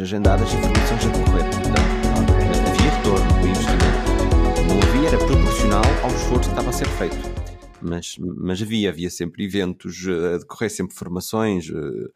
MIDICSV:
0, 0, Header, 1, 7, 480
1, 0, Start_track
1, 0, Key_signature, 3, "minor"
1, 0, Tempo, 508475
1, 234, Time_signature, 4, 2, 24, 8
1, 9094, End_track
2, 0, Start_track
2, 0, Title_t, "String machine"
2, 0, Program_c, 0, 50
2, 233, Note_on_c, 0, 57, 70
2, 233, Note_on_c, 0, 66, 77
2, 233, Note_on_c, 0, 73, 70
2, 233, Note_on_c, 0, 80, 85
2, 2134, Note_off_c, 0, 73, 0
2, 2152, Note_on_c, 0, 71, 69
2, 4036, Note_off_c, 0, 57, 0
2, 4036, Note_off_c, 0, 66, 0
2, 4074, Note_on_c, 0, 64, 75
2, 4075, Note_on_c, 0, 68, 72
2, 5955, Note_off_c, 0, 71, 0
2, 5975, Note_off_c, 0, 64, 0
2, 5975, Note_off_c, 0, 68, 0
2, 5993, Note_on_c, 0, 65, 79
2, 5993, Note_on_c, 0, 73, 72
2, 5994, Note_on_c, 0, 68, 68
2, 7876, Note_off_c, 0, 80, 0
2, 7894, Note_off_c, 0, 65, 0
2, 7894, Note_off_c, 0, 68, 0
2, 7894, Note_off_c, 0, 73, 0
2, 9094, End_track
3, 0, Start_track
3, 0, Title_t, "Violin section"
3, 0, Program_c, 1, 48
3, 232, Note_on_c, 1, 66, 89
3, 472, Note_on_c, 1, 68, 93
3, 473, Note_off_c, 1, 66, 0
3, 953, Note_off_c, 1, 68, 0
3, 953, Note_on_c, 1, 66, 89
3, 1901, Note_off_c, 1, 66, 0
3, 1912, Note_on_c, 1, 66, 101
3, 3795, Note_off_c, 1, 66, 0
3, 3830, Note_on_c, 1, 64, 85
3, 4072, Note_off_c, 1, 64, 0
3, 4072, Note_on_c, 1, 66, 97
3, 4296, Note_off_c, 1, 66, 0
3, 4307, Note_on_c, 1, 68, 96
3, 4550, Note_off_c, 1, 68, 0
3, 4551, Note_on_c, 1, 71, 103
3, 5032, Note_off_c, 1, 71, 0
3, 5032, Note_on_c, 1, 73, 111
3, 5479, Note_off_c, 1, 73, 0
3, 5514, Note_on_c, 1, 71, 98
3, 5754, Note_off_c, 1, 71, 0
3, 5754, Note_on_c, 1, 68, 96
3, 5994, Note_off_c, 1, 68, 0
3, 5994, Note_on_c, 1, 65, 98
3, 6463, Note_off_c, 1, 65, 0
3, 6475, Note_on_c, 1, 65, 93
3, 6921, Note_off_c, 1, 65, 0
3, 6954, Note_on_c, 1, 65, 83
3, 7636, Note_off_c, 1, 65, 0
3, 9094, End_track
4, 0, Start_track
4, 0, Title_t, "Grand piano"
4, 0, Program_c, 2, 0
4, 233, Note_on_c, 2, 68, 96
4, 234, Note_on_c, 2, 54, 85
4, 234, Note_on_c, 2, 57, 82
4, 234, Note_on_c, 2, 61, 79
4, 565, Note_off_c, 2, 54, 0
4, 565, Note_off_c, 2, 57, 0
4, 565, Note_off_c, 2, 61, 0
4, 565, Note_off_c, 2, 68, 0
4, 592, Note_on_c, 2, 57, 65
4, 592, Note_on_c, 2, 61, 64
4, 593, Note_on_c, 2, 54, 73
4, 593, Note_on_c, 2, 68, 78
4, 783, Note_off_c, 2, 54, 0
4, 783, Note_off_c, 2, 57, 0
4, 783, Note_off_c, 2, 61, 0
4, 783, Note_off_c, 2, 68, 0
4, 1913, Note_on_c, 2, 57, 80
4, 1913, Note_on_c, 2, 61, 75
4, 1913, Note_on_c, 2, 66, 91
4, 1914, Note_on_c, 2, 54, 84
4, 2124, Note_off_c, 2, 61, 0
4, 2124, Note_off_c, 2, 66, 0
4, 2125, Note_off_c, 2, 54, 0
4, 2125, Note_off_c, 2, 57, 0
4, 2154, Note_on_c, 2, 54, 91
4, 2154, Note_on_c, 2, 57, 83
4, 2154, Note_on_c, 2, 61, 82
4, 2154, Note_on_c, 2, 68, 98
4, 2485, Note_off_c, 2, 54, 0
4, 2485, Note_off_c, 2, 57, 0
4, 2485, Note_off_c, 2, 61, 0
4, 2485, Note_off_c, 2, 68, 0
4, 2513, Note_on_c, 2, 54, 74
4, 2513, Note_on_c, 2, 57, 68
4, 2513, Note_on_c, 2, 68, 81
4, 2514, Note_on_c, 2, 61, 67
4, 2703, Note_off_c, 2, 54, 0
4, 2703, Note_off_c, 2, 57, 0
4, 2703, Note_off_c, 2, 61, 0
4, 2703, Note_off_c, 2, 68, 0
4, 3834, Note_on_c, 2, 61, 77
4, 3835, Note_on_c, 2, 54, 85
4, 3835, Note_on_c, 2, 57, 80
4, 3835, Note_on_c, 2, 66, 96
4, 4045, Note_off_c, 2, 54, 0
4, 4045, Note_off_c, 2, 61, 0
4, 4045, Note_off_c, 2, 66, 0
4, 4046, Note_off_c, 2, 57, 0
4, 4073, Note_on_c, 2, 52, 93
4, 4073, Note_on_c, 2, 56, 86
4, 4073, Note_on_c, 2, 68, 102
4, 4074, Note_on_c, 2, 59, 85
4, 4405, Note_off_c, 2, 52, 0
4, 4405, Note_off_c, 2, 56, 0
4, 4405, Note_off_c, 2, 59, 0
4, 4405, Note_off_c, 2, 68, 0
4, 4432, Note_on_c, 2, 52, 77
4, 4432, Note_on_c, 2, 59, 66
4, 4433, Note_on_c, 2, 56, 70
4, 4433, Note_on_c, 2, 68, 82
4, 4623, Note_off_c, 2, 52, 0
4, 4623, Note_off_c, 2, 56, 0
4, 4623, Note_off_c, 2, 59, 0
4, 4623, Note_off_c, 2, 68, 0
4, 5753, Note_on_c, 2, 66, 97
4, 5754, Note_on_c, 2, 52, 89
4, 5754, Note_on_c, 2, 59, 74
4, 5755, Note_on_c, 2, 56, 81
4, 5965, Note_off_c, 2, 52, 0
4, 5965, Note_off_c, 2, 56, 0
4, 5965, Note_off_c, 2, 59, 0
4, 5965, Note_off_c, 2, 66, 0
4, 5993, Note_on_c, 2, 56, 83
4, 5994, Note_on_c, 2, 53, 90
4, 5994, Note_on_c, 2, 61, 84
4, 5994, Note_on_c, 2, 68, 102
4, 6325, Note_off_c, 2, 53, 0
4, 6325, Note_off_c, 2, 56, 0
4, 6325, Note_off_c, 2, 61, 0
4, 6325, Note_off_c, 2, 68, 0
4, 6353, Note_on_c, 2, 53, 75
4, 6354, Note_on_c, 2, 56, 66
4, 6354, Note_on_c, 2, 61, 68
4, 6354, Note_on_c, 2, 68, 83
4, 6543, Note_off_c, 2, 53, 0
4, 6543, Note_off_c, 2, 68, 0
4, 6544, Note_off_c, 2, 56, 0
4, 6544, Note_off_c, 2, 61, 0
4, 7192, Note_on_c, 2, 53, 75
4, 7192, Note_on_c, 2, 61, 72
4, 7192, Note_on_c, 2, 65, 87
4, 7193, Note_on_c, 2, 56, 68
4, 7884, Note_off_c, 2, 53, 0
4, 7884, Note_off_c, 2, 56, 0
4, 7884, Note_off_c, 2, 61, 0
4, 7884, Note_off_c, 2, 65, 0
4, 9094, End_track
5, 0, Start_track
5, 0, Title_t, "Synth arpeggio sound"
5, 0, Program_c, 3, 84
5, 233, Note_on_c, 3, 54, 92
5, 341, Note_off_c, 3, 54, 0
5, 356, Note_on_c, 3, 56, 73
5, 427, Note_off_c, 3, 56, 0
5, 475, Note_on_c, 3, 57, 75
5, 546, Note_off_c, 3, 57, 0
5, 594, Note_on_c, 3, 61, 72
5, 666, Note_off_c, 3, 61, 0
5, 714, Note_on_c, 3, 54, 98
5, 821, Note_off_c, 3, 54, 0
5, 834, Note_on_c, 3, 56, 75
5, 906, Note_off_c, 3, 56, 0
5, 954, Note_on_c, 3, 57, 72
5, 1025, Note_off_c, 3, 57, 0
5, 1075, Note_on_c, 3, 61, 75
5, 1146, Note_off_c, 3, 61, 0
5, 1194, Note_on_c, 3, 54, 98
5, 1301, Note_off_c, 3, 54, 0
5, 1315, Note_on_c, 3, 56, 71
5, 1386, Note_off_c, 3, 56, 0
5, 1435, Note_on_c, 3, 57, 77
5, 1506, Note_off_c, 3, 57, 0
5, 1554, Note_on_c, 3, 61, 74
5, 1625, Note_off_c, 3, 61, 0
5, 1673, Note_on_c, 3, 54, 98
5, 1781, Note_off_c, 3, 54, 0
5, 1793, Note_on_c, 3, 56, 73
5, 1865, Note_off_c, 3, 56, 0
5, 1914, Note_on_c, 3, 57, 76
5, 1986, Note_off_c, 3, 57, 0
5, 2033, Note_on_c, 3, 61, 73
5, 2105, Note_off_c, 3, 61, 0
5, 2152, Note_on_c, 3, 54, 89
5, 2261, Note_off_c, 3, 54, 0
5, 2272, Note_on_c, 3, 56, 78
5, 2345, Note_off_c, 3, 56, 0
5, 2392, Note_on_c, 3, 57, 76
5, 2465, Note_off_c, 3, 57, 0
5, 2511, Note_on_c, 3, 61, 72
5, 2584, Note_off_c, 3, 61, 0
5, 2631, Note_on_c, 3, 54, 95
5, 2740, Note_off_c, 3, 54, 0
5, 2752, Note_on_c, 3, 56, 77
5, 2825, Note_off_c, 3, 56, 0
5, 2873, Note_on_c, 3, 57, 74
5, 2945, Note_off_c, 3, 57, 0
5, 2993, Note_on_c, 3, 61, 75
5, 3065, Note_off_c, 3, 61, 0
5, 3114, Note_on_c, 3, 54, 96
5, 3222, Note_off_c, 3, 54, 0
5, 3234, Note_on_c, 3, 56, 75
5, 3306, Note_off_c, 3, 56, 0
5, 3354, Note_on_c, 3, 57, 73
5, 3426, Note_off_c, 3, 57, 0
5, 3474, Note_on_c, 3, 61, 75
5, 3545, Note_off_c, 3, 61, 0
5, 3594, Note_on_c, 3, 54, 97
5, 3702, Note_off_c, 3, 54, 0
5, 3714, Note_on_c, 3, 56, 74
5, 3786, Note_off_c, 3, 56, 0
5, 3835, Note_on_c, 3, 57, 78
5, 3906, Note_off_c, 3, 57, 0
5, 3956, Note_on_c, 3, 61, 76
5, 4027, Note_off_c, 3, 61, 0
5, 4076, Note_on_c, 3, 52, 96
5, 4182, Note_off_c, 3, 52, 0
5, 4196, Note_on_c, 3, 56, 80
5, 4267, Note_off_c, 3, 56, 0
5, 4315, Note_on_c, 3, 59, 76
5, 4386, Note_off_c, 3, 59, 0
5, 4434, Note_on_c, 3, 64, 72
5, 4506, Note_off_c, 3, 64, 0
5, 4552, Note_on_c, 3, 52, 102
5, 4661, Note_off_c, 3, 52, 0
5, 4675, Note_on_c, 3, 56, 73
5, 4746, Note_off_c, 3, 56, 0
5, 4792, Note_on_c, 3, 59, 76
5, 4865, Note_off_c, 3, 59, 0
5, 4913, Note_on_c, 3, 64, 74
5, 4985, Note_off_c, 3, 64, 0
5, 5033, Note_on_c, 3, 52, 103
5, 5141, Note_off_c, 3, 52, 0
5, 5153, Note_on_c, 3, 56, 75
5, 5225, Note_off_c, 3, 56, 0
5, 5273, Note_on_c, 3, 59, 73
5, 5345, Note_off_c, 3, 59, 0
5, 5393, Note_on_c, 3, 64, 75
5, 5465, Note_off_c, 3, 64, 0
5, 5513, Note_on_c, 3, 52, 96
5, 5621, Note_off_c, 3, 52, 0
5, 5633, Note_on_c, 3, 56, 71
5, 5705, Note_off_c, 3, 56, 0
5, 5752, Note_on_c, 3, 59, 75
5, 5825, Note_off_c, 3, 59, 0
5, 5874, Note_on_c, 3, 64, 74
5, 5946, Note_off_c, 3, 64, 0
5, 5993, Note_on_c, 3, 53, 93
5, 6101, Note_off_c, 3, 53, 0
5, 6114, Note_on_c, 3, 56, 77
5, 6186, Note_off_c, 3, 56, 0
5, 6233, Note_on_c, 3, 61, 78
5, 6305, Note_off_c, 3, 61, 0
5, 6355, Note_on_c, 3, 65, 76
5, 6426, Note_off_c, 3, 65, 0
5, 6474, Note_on_c, 3, 53, 95
5, 6582, Note_off_c, 3, 53, 0
5, 6594, Note_on_c, 3, 56, 75
5, 6666, Note_off_c, 3, 56, 0
5, 6715, Note_on_c, 3, 61, 74
5, 6786, Note_off_c, 3, 61, 0
5, 6833, Note_on_c, 3, 65, 73
5, 6905, Note_off_c, 3, 65, 0
5, 6954, Note_on_c, 3, 53, 103
5, 7061, Note_off_c, 3, 53, 0
5, 7075, Note_on_c, 3, 56, 76
5, 7146, Note_off_c, 3, 56, 0
5, 7196, Note_on_c, 3, 61, 71
5, 7266, Note_off_c, 3, 61, 0
5, 7315, Note_on_c, 3, 65, 75
5, 7386, Note_off_c, 3, 65, 0
5, 7435, Note_on_c, 3, 53, 98
5, 7542, Note_off_c, 3, 53, 0
5, 7554, Note_on_c, 3, 56, 74
5, 7626, Note_off_c, 3, 56, 0
5, 7675, Note_on_c, 3, 61, 77
5, 7746, Note_off_c, 3, 61, 0
5, 7795, Note_on_c, 3, 65, 76
5, 7866, Note_off_c, 3, 65, 0
5, 9094, End_track
6, 0, Start_track
6, 0, Title_t, "Analog synth bass"
6, 0, Program_c, 4, 38
6, 234, Note_on_c, 4, 42, 91
6, 408, Note_off_c, 4, 42, 0
6, 474, Note_on_c, 4, 30, 87
6, 561, Note_off_c, 4, 30, 0
6, 592, Note_on_c, 4, 30, 96
6, 680, Note_off_c, 4, 30, 0
6, 714, Note_on_c, 4, 42, 89
6, 801, Note_off_c, 4, 42, 0
6, 953, Note_on_c, 4, 30, 90
6, 1040, Note_off_c, 4, 30, 0
6, 1073, Note_on_c, 4, 30, 100
6, 1160, Note_off_c, 4, 30, 0
6, 1193, Note_on_c, 4, 42, 85
6, 1280, Note_off_c, 4, 42, 0
6, 1431, Note_on_c, 4, 30, 80
6, 1520, Note_off_c, 4, 30, 0
6, 1553, Note_on_c, 4, 30, 95
6, 1640, Note_off_c, 4, 30, 0
6, 1675, Note_on_c, 4, 42, 100
6, 1761, Note_off_c, 4, 42, 0
6, 1914, Note_on_c, 4, 30, 81
6, 2001, Note_off_c, 4, 30, 0
6, 2032, Note_on_c, 4, 30, 105
6, 2120, Note_off_c, 4, 30, 0
6, 2154, Note_on_c, 4, 42, 97
6, 2327, Note_off_c, 4, 42, 0
6, 2393, Note_on_c, 4, 30, 85
6, 2480, Note_off_c, 4, 30, 0
6, 2513, Note_on_c, 4, 30, 91
6, 2600, Note_off_c, 4, 30, 0
6, 2635, Note_on_c, 4, 42, 89
6, 2721, Note_off_c, 4, 42, 0
6, 2874, Note_on_c, 4, 30, 88
6, 2961, Note_off_c, 4, 30, 0
6, 2992, Note_on_c, 4, 30, 96
6, 3080, Note_off_c, 4, 30, 0
6, 3115, Note_on_c, 4, 42, 97
6, 3288, Note_off_c, 4, 42, 0
6, 3353, Note_on_c, 4, 30, 98
6, 3440, Note_off_c, 4, 30, 0
6, 3473, Note_on_c, 4, 30, 79
6, 3560, Note_off_c, 4, 30, 0
6, 3594, Note_on_c, 4, 42, 92
6, 3681, Note_off_c, 4, 42, 0
6, 3833, Note_on_c, 4, 30, 98
6, 3920, Note_off_c, 4, 30, 0
6, 3953, Note_on_c, 4, 30, 77
6, 4040, Note_off_c, 4, 30, 0
6, 4074, Note_on_c, 4, 40, 95
6, 4248, Note_off_c, 4, 40, 0
6, 4312, Note_on_c, 4, 28, 89
6, 4400, Note_off_c, 4, 28, 0
6, 4432, Note_on_c, 4, 28, 96
6, 4519, Note_off_c, 4, 28, 0
6, 4554, Note_on_c, 4, 40, 96
6, 4641, Note_off_c, 4, 40, 0
6, 4791, Note_on_c, 4, 28, 91
6, 4879, Note_off_c, 4, 28, 0
6, 4911, Note_on_c, 4, 28, 94
6, 4999, Note_off_c, 4, 28, 0
6, 5035, Note_on_c, 4, 40, 82
6, 5121, Note_off_c, 4, 40, 0
6, 5271, Note_on_c, 4, 28, 86
6, 5359, Note_off_c, 4, 28, 0
6, 5393, Note_on_c, 4, 28, 91
6, 5480, Note_off_c, 4, 28, 0
6, 5515, Note_on_c, 4, 40, 94
6, 5601, Note_off_c, 4, 40, 0
6, 5754, Note_on_c, 4, 28, 86
6, 5841, Note_off_c, 4, 28, 0
6, 5875, Note_on_c, 4, 28, 99
6, 5961, Note_off_c, 4, 28, 0
6, 5995, Note_on_c, 4, 41, 98
6, 6168, Note_off_c, 4, 41, 0
6, 6234, Note_on_c, 4, 29, 89
6, 6321, Note_off_c, 4, 29, 0
6, 6353, Note_on_c, 4, 29, 99
6, 6440, Note_off_c, 4, 29, 0
6, 6475, Note_on_c, 4, 41, 91
6, 6561, Note_off_c, 4, 41, 0
6, 6714, Note_on_c, 4, 29, 91
6, 6801, Note_off_c, 4, 29, 0
6, 6835, Note_on_c, 4, 29, 97
6, 6921, Note_off_c, 4, 29, 0
6, 6955, Note_on_c, 4, 41, 93
6, 7128, Note_off_c, 4, 41, 0
6, 7194, Note_on_c, 4, 29, 90
6, 7281, Note_off_c, 4, 29, 0
6, 7314, Note_on_c, 4, 29, 81
6, 7401, Note_off_c, 4, 29, 0
6, 7434, Note_on_c, 4, 41, 99
6, 7521, Note_off_c, 4, 41, 0
6, 7674, Note_on_c, 4, 29, 97
6, 7761, Note_off_c, 4, 29, 0
6, 7794, Note_on_c, 4, 29, 84
6, 7881, Note_off_c, 4, 29, 0
6, 9094, End_track
7, 0, Start_track
7, 0, Title_t, "Drums"
7, 234, Note_on_c, 9, 36, 106
7, 235, Note_on_c, 9, 42, 67
7, 328, Note_off_c, 9, 36, 0
7, 329, Note_off_c, 9, 42, 0
7, 356, Note_on_c, 9, 42, 42
7, 451, Note_off_c, 9, 42, 0
7, 473, Note_on_c, 9, 42, 90
7, 568, Note_off_c, 9, 42, 0
7, 596, Note_on_c, 9, 42, 59
7, 690, Note_off_c, 9, 42, 0
7, 714, Note_on_c, 9, 36, 95
7, 714, Note_on_c, 9, 39, 112
7, 720, Note_on_c, 9, 42, 63
7, 808, Note_off_c, 9, 39, 0
7, 809, Note_off_c, 9, 36, 0
7, 814, Note_off_c, 9, 42, 0
7, 837, Note_on_c, 9, 42, 41
7, 931, Note_off_c, 9, 42, 0
7, 954, Note_on_c, 9, 42, 103
7, 1048, Note_off_c, 9, 42, 0
7, 1077, Note_on_c, 9, 42, 63
7, 1172, Note_off_c, 9, 42, 0
7, 1193, Note_on_c, 9, 42, 69
7, 1194, Note_on_c, 9, 36, 111
7, 1287, Note_off_c, 9, 42, 0
7, 1289, Note_off_c, 9, 36, 0
7, 1314, Note_on_c, 9, 42, 42
7, 1409, Note_off_c, 9, 42, 0
7, 1436, Note_on_c, 9, 42, 95
7, 1530, Note_off_c, 9, 42, 0
7, 1548, Note_on_c, 9, 42, 64
7, 1642, Note_off_c, 9, 42, 0
7, 1665, Note_on_c, 9, 42, 61
7, 1672, Note_on_c, 9, 39, 102
7, 1674, Note_on_c, 9, 36, 98
7, 1760, Note_off_c, 9, 42, 0
7, 1767, Note_off_c, 9, 39, 0
7, 1769, Note_off_c, 9, 36, 0
7, 1793, Note_on_c, 9, 42, 42
7, 1888, Note_off_c, 9, 42, 0
7, 1918, Note_on_c, 9, 42, 89
7, 2012, Note_off_c, 9, 42, 0
7, 2037, Note_on_c, 9, 42, 62
7, 2131, Note_off_c, 9, 42, 0
7, 2152, Note_on_c, 9, 42, 61
7, 2154, Note_on_c, 9, 36, 110
7, 2247, Note_off_c, 9, 42, 0
7, 2249, Note_off_c, 9, 36, 0
7, 2270, Note_on_c, 9, 42, 43
7, 2364, Note_off_c, 9, 42, 0
7, 2397, Note_on_c, 9, 42, 102
7, 2491, Note_off_c, 9, 42, 0
7, 2511, Note_on_c, 9, 42, 59
7, 2606, Note_off_c, 9, 42, 0
7, 2634, Note_on_c, 9, 42, 62
7, 2635, Note_on_c, 9, 36, 101
7, 2637, Note_on_c, 9, 39, 105
7, 2729, Note_off_c, 9, 36, 0
7, 2729, Note_off_c, 9, 42, 0
7, 2732, Note_off_c, 9, 39, 0
7, 2756, Note_on_c, 9, 42, 41
7, 2851, Note_off_c, 9, 42, 0
7, 2873, Note_on_c, 9, 42, 86
7, 2968, Note_off_c, 9, 42, 0
7, 2987, Note_on_c, 9, 42, 63
7, 3081, Note_off_c, 9, 42, 0
7, 3113, Note_on_c, 9, 42, 67
7, 3115, Note_on_c, 9, 36, 117
7, 3208, Note_off_c, 9, 42, 0
7, 3209, Note_off_c, 9, 36, 0
7, 3232, Note_on_c, 9, 42, 49
7, 3326, Note_off_c, 9, 42, 0
7, 3347, Note_on_c, 9, 42, 104
7, 3441, Note_off_c, 9, 42, 0
7, 3474, Note_on_c, 9, 39, 37
7, 3477, Note_on_c, 9, 42, 58
7, 3568, Note_off_c, 9, 39, 0
7, 3572, Note_off_c, 9, 42, 0
7, 3588, Note_on_c, 9, 42, 61
7, 3594, Note_on_c, 9, 36, 100
7, 3595, Note_on_c, 9, 39, 117
7, 3682, Note_off_c, 9, 42, 0
7, 3689, Note_off_c, 9, 36, 0
7, 3690, Note_off_c, 9, 39, 0
7, 3714, Note_on_c, 9, 42, 42
7, 3809, Note_off_c, 9, 42, 0
7, 3836, Note_on_c, 9, 42, 97
7, 3931, Note_off_c, 9, 42, 0
7, 3952, Note_on_c, 9, 42, 59
7, 4047, Note_off_c, 9, 42, 0
7, 4071, Note_on_c, 9, 42, 65
7, 4075, Note_on_c, 9, 36, 121
7, 4166, Note_off_c, 9, 42, 0
7, 4169, Note_off_c, 9, 36, 0
7, 4199, Note_on_c, 9, 42, 44
7, 4293, Note_off_c, 9, 42, 0
7, 4304, Note_on_c, 9, 42, 91
7, 4399, Note_off_c, 9, 42, 0
7, 4428, Note_on_c, 9, 42, 67
7, 4522, Note_off_c, 9, 42, 0
7, 4555, Note_on_c, 9, 36, 102
7, 4555, Note_on_c, 9, 39, 111
7, 4556, Note_on_c, 9, 42, 67
7, 4649, Note_off_c, 9, 36, 0
7, 4649, Note_off_c, 9, 39, 0
7, 4650, Note_off_c, 9, 42, 0
7, 4679, Note_on_c, 9, 42, 40
7, 4773, Note_off_c, 9, 42, 0
7, 4795, Note_on_c, 9, 42, 84
7, 4890, Note_off_c, 9, 42, 0
7, 4910, Note_on_c, 9, 42, 54
7, 5005, Note_off_c, 9, 42, 0
7, 5031, Note_on_c, 9, 42, 63
7, 5035, Note_on_c, 9, 36, 120
7, 5126, Note_off_c, 9, 42, 0
7, 5129, Note_off_c, 9, 36, 0
7, 5153, Note_on_c, 9, 42, 47
7, 5247, Note_off_c, 9, 42, 0
7, 5280, Note_on_c, 9, 42, 100
7, 5374, Note_off_c, 9, 42, 0
7, 5392, Note_on_c, 9, 42, 59
7, 5486, Note_off_c, 9, 42, 0
7, 5512, Note_on_c, 9, 39, 127
7, 5515, Note_on_c, 9, 36, 108
7, 5516, Note_on_c, 9, 42, 59
7, 5606, Note_off_c, 9, 39, 0
7, 5610, Note_off_c, 9, 36, 0
7, 5611, Note_off_c, 9, 42, 0
7, 5630, Note_on_c, 9, 42, 39
7, 5724, Note_off_c, 9, 42, 0
7, 5751, Note_on_c, 9, 42, 90
7, 5846, Note_off_c, 9, 42, 0
7, 5870, Note_on_c, 9, 42, 58
7, 5964, Note_off_c, 9, 42, 0
7, 5995, Note_on_c, 9, 36, 120
7, 5996, Note_on_c, 9, 42, 63
7, 6090, Note_off_c, 9, 36, 0
7, 6091, Note_off_c, 9, 42, 0
7, 6115, Note_on_c, 9, 42, 44
7, 6209, Note_off_c, 9, 42, 0
7, 6227, Note_on_c, 9, 42, 102
7, 6321, Note_off_c, 9, 42, 0
7, 6360, Note_on_c, 9, 42, 64
7, 6454, Note_off_c, 9, 42, 0
7, 6468, Note_on_c, 9, 39, 118
7, 6470, Note_on_c, 9, 42, 59
7, 6475, Note_on_c, 9, 36, 108
7, 6562, Note_off_c, 9, 39, 0
7, 6565, Note_off_c, 9, 42, 0
7, 6570, Note_off_c, 9, 36, 0
7, 6598, Note_on_c, 9, 42, 44
7, 6692, Note_off_c, 9, 42, 0
7, 6717, Note_on_c, 9, 42, 98
7, 6812, Note_off_c, 9, 42, 0
7, 6834, Note_on_c, 9, 42, 53
7, 6929, Note_off_c, 9, 42, 0
7, 6956, Note_on_c, 9, 36, 118
7, 6958, Note_on_c, 9, 42, 65
7, 7050, Note_off_c, 9, 36, 0
7, 7053, Note_off_c, 9, 42, 0
7, 7073, Note_on_c, 9, 42, 46
7, 7167, Note_off_c, 9, 42, 0
7, 7193, Note_on_c, 9, 42, 102
7, 7287, Note_off_c, 9, 42, 0
7, 7312, Note_on_c, 9, 42, 57
7, 7314, Note_on_c, 9, 39, 38
7, 7407, Note_off_c, 9, 42, 0
7, 7409, Note_off_c, 9, 39, 0
7, 7435, Note_on_c, 9, 36, 105
7, 7435, Note_on_c, 9, 42, 62
7, 7441, Note_on_c, 9, 39, 124
7, 7529, Note_off_c, 9, 42, 0
7, 7530, Note_off_c, 9, 36, 0
7, 7535, Note_off_c, 9, 39, 0
7, 7558, Note_on_c, 9, 42, 42
7, 7652, Note_off_c, 9, 42, 0
7, 7673, Note_on_c, 9, 42, 96
7, 7768, Note_off_c, 9, 42, 0
7, 7794, Note_on_c, 9, 42, 54
7, 7888, Note_off_c, 9, 42, 0
7, 9094, End_track
0, 0, End_of_file